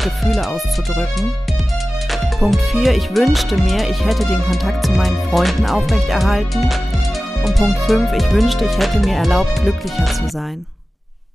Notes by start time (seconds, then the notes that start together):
Already playing: F#1 F#5 F#6
0.01 clap, closed hi-hat
0.12 A1
0.22 F#1 F5 F6, kick
0.33 closed hi-hat
0.43 D#5 D#6, closed hi-hat
0.64 F1
0.75 closed hi-hat
0.85 F5 F6, closed hi-hat
1.06 C#5 C#6
1.17 closed hi-hat
1.48 F1 D#5 D#6, kick, closed hi-hat
1.59 F1, kick
1.69 F5 F6, closed hi-hat
1.80 closed hi-hat
1.90 D#5 D#6
2.01 closed hi-hat
2.11 F5 F6, clap, closed hi-hat
2.22 F1, kick
2.32 A4 A5, cross-stick, closed hi-hat
2.43 C3
2.53 D#1 A#3 C#4 D#4 F#4 C#5 C#6, kick, closed hi-hat
2.74 F1 D#5 D#6
2.85 D#2, kick, closed hi-hat
3.16 F#5 F#6, closed hi-hat
3.27 D#1, kick
3.37 clap, closed hi-hat
3.48 D#2
3.58 D#1 F5 F6, kick
3.69 closed hi-hat
3.79 F#1 D#5 D#6, closed hi-hat
4.00 A#1 C5
4.11 closed hi-hat
4.21 F4 F5 F6, closed hi-hat
4.42 C#5 C#6
4.53 closed hi-hat
4.63 D#5
4.84 A#2 C#5 D#5 D#6, kick, cross-stick, closed hi-hat
4.95 F2, kick
5.05 closed hi-hat
5.26 C2 C#5 C#6
5.37 closed hi-hat
5.47 clap, closed hi-hat
5.58 A#1, kick
5.68 C5 C6, closed hi-hat
5.79 F3
5.89 F#1 F#3 F#4 C#5 C#6, kick, closed hi-hat
6.10 A#1 D#5 D#6
6.21 F#1, kick, closed hi-hat
6.52 F#5 F#6, closed hi-hat
6.63 F#1, kick
6.73 clap, closed hi-hat
6.84 A1
6.94 F#1 F5 F6, kick
7.05 closed hi-hat
7.14 D#5 D#6, closed hi-hat
7.36 F1 C#5
7.47 closed hi-hat
7.56 C3 F3 A3 F4 F5 F6, closed hi-hat
7.78 C#5 D#5 C#6
7.89 closed hi-hat
7.98 F5
8.19 F1 C5 D#5 D#6, kick, closed hi-hat
8.31 F1, kick
8.40 F5 F6, closed hi-hat
8.52 closed hi-hat
8.61 D#5 D#6
8.73 closed hi-hat
8.82 F5 F6, clap, closed hi-hat
8.93 F1, kick
9.03 A4 A5, cross-stick, closed hi-hat
9.15 C3
9.24 D#1 C#3 F#3 A#3 D#4 C#5 C#6, kick, closed hi-hat
9.45 F1 D#5 D#6
9.56 D#2, kick, closed hi-hat
9.87 F#5 F#6, closed hi-hat
9.98 D#1, kick
10.08 clap, closed hi-hat
10.19 D#2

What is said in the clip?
Gefühle auszudrücken. Punkt vier, ich wünschte mir, ich hätte den Kontakt zu meinen Freunden aufrechterhalten. Und Punkt fünf, ich wünschte, ich hätte mir erlaubt, glücklicher zu sein.